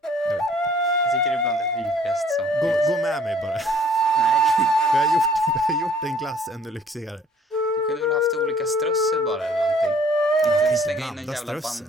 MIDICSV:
0, 0, Header, 1, 2, 480
1, 0, Start_track
1, 0, Tempo, 902256
1, 11, Time_signature, 4, 2, 24, 8
1, 2411, Tempo, 980392
1, 3851, Tempo, 936037
1, 5653, End_track
2, 0, Start_track
2, 0, Title_t, "Shakuhachi"
2, 0, Program_c, 0, 77
2, 17, Note_on_c, 0, 76, 72
2, 37, Note_on_c, 0, 74, 78
2, 42, Note_off_c, 0, 76, 0
2, 209, Note_on_c, 0, 81, 59
2, 217, Note_off_c, 0, 74, 0
2, 253, Note_on_c, 0, 77, 91
2, 261, Note_off_c, 0, 81, 0
2, 981, Note_on_c, 0, 76, 78
2, 989, Note_off_c, 0, 77, 0
2, 1222, Note_on_c, 0, 73, 94
2, 1230, Note_off_c, 0, 76, 0
2, 1280, Note_off_c, 0, 73, 0
2, 1280, Note_on_c, 0, 74, 94
2, 1660, Note_on_c, 0, 77, 59
2, 1668, Note_off_c, 0, 74, 0
2, 1697, Note_on_c, 0, 76, 80
2, 1705, Note_off_c, 0, 77, 0
2, 1933, Note_off_c, 0, 76, 0
2, 1936, Note_on_c, 0, 81, 101
2, 3353, Note_off_c, 0, 81, 0
2, 3872, Note_on_c, 0, 69, 67
2, 4090, Note_off_c, 0, 69, 0
2, 4116, Note_on_c, 0, 70, 70
2, 4298, Note_off_c, 0, 70, 0
2, 4298, Note_on_c, 0, 70, 58
2, 4353, Note_on_c, 0, 69, 69
2, 4360, Note_off_c, 0, 70, 0
2, 4824, Note_off_c, 0, 69, 0
2, 4828, Note_on_c, 0, 76, 81
2, 5069, Note_on_c, 0, 74, 99
2, 5077, Note_off_c, 0, 76, 0
2, 5320, Note_off_c, 0, 74, 0
2, 5320, Note_on_c, 0, 75, 99
2, 5387, Note_off_c, 0, 75, 0
2, 5387, Note_on_c, 0, 74, 99
2, 5459, Note_off_c, 0, 74, 0
2, 5459, Note_on_c, 0, 75, 99
2, 5525, Note_off_c, 0, 75, 0
2, 5525, Note_on_c, 0, 74, 99
2, 5653, Note_off_c, 0, 74, 0
2, 5653, End_track
0, 0, End_of_file